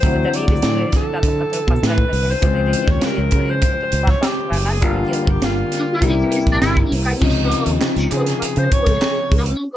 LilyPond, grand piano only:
\new Staff \with { instrumentName = "Grand piano" } { \clef bass \time 4/4 \key des \lydian \tempo 4 = 100 <d fis c' e'>1 | <des aes c' f'>1 | <d g bes f'>2 <c g bes e'>2 | <c des f ees'>1 | }